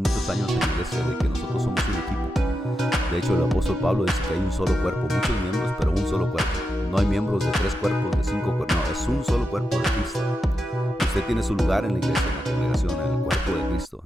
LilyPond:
<<
  \new Staff \with { instrumentName = "Synth pluck" } { \time 4/4 \key e \lydian \tempo 4 = 104 <b e' g'>8 r16 <b e' fis'>8 r16 <b e' ais'>8 r16 <b e' g'>8. r16 <b e' g'>8 r16 | <cis' dis' b'>8 r16 <cis' dis' b'>8 r16 <cis' dis' b'>8 r16 <cis' dis' b'>8. r16 <cis' dis' b'>8 r16 | <dis' fis' ais'>8 r16 <dis' fis' ais'>8 r16 <dis' fis' ais'>8 r16 <dis' fis' ais'>8. r16 <dis' fis' ais'>8 r16 | <dis' gis' b'>8 r16 <dis' gis' b'>8 r16 <dis' gis' b'>8 r16 <dis' gis' b'>8. r16 <dis' gis' b'>8 r16 |
<e' g' b'>8 r16 <e' g' cis''>8 r16 <e' g' b'>8 r16 <e' g' b'>8. r16 <e' g' b'>8 r16 | <cis' dis' b'>8 r16 <cis' dis' b'>8 r16 <cis' dis' b'>8 r16 <cis' dis' cis''>8. r16 <cis' dis' b'>8 r16 | }
  \new Staff \with { instrumentName = "Sub bass" } { \clef bass \time 4/4 \key e \lydian b,,8 b,16 b,16 b,,8 b,8 b,,8 b,8 b,,8 ais,,8 | b,,8 b,16 b,16 b,,8 b,8 b,,8 b,8 b,,8 ais,,8 | b,,8 b,16 b,16 b,,8 b,8 b,,8 b,8 cis,8 ais,,8 | b,,8 b,16 b,16 b,,8 b,8 b,,8 b,8 b,,8 ais,,8 |
b,,8 b,16 b,16 b,,8 b,8 b,,8 b,8 b,,8 ais,,8 | b,,8 b,16 b,16 b,,8 b,8 b,,8 b,8 b,,8 ais,,8 | }
  \new DrumStaff \with { instrumentName = "Drums" } \drummode { \time 4/4 <cymc bd>4 <hc bd>4 bd4 <hc bd>4 | bd4 <hc bd>4 bd4 <hc bd>4 | bd4 <hc bd>4 bd4 <hc bd>4 | bd4 <hc bd>4 bd4 <hc bd>4 |
bd4 <hc bd>4 bd4 <hc bd>4 | bd4 <hc bd>4 bd4 <hc bd>4 | }
>>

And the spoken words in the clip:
muchos años en la iglesia de que nosotros somos un equipo. De hecho, el apóstol Pablo dice que hay un solo cuerpo, muchos miembros, pero un solo cuerpo. No hay miembros de tres cuerpos, de cinco cuerpos, no, es un solo cuerpo de Cristo. Y usted tiene su lugar en la iglesia, en la congregación, en el cuerpo de Cristo,